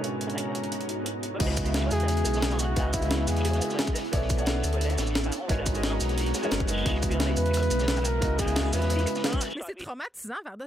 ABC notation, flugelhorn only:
X:1
M:4/4
L:1/8
Q:1/4=176
K:C#dor
V:1 name="Flugelhorn"
C6 z2 | z3 G4 F- | F E2 G4 z | z8 |
z8 | z3 B4 A- | A G2 B4 z |]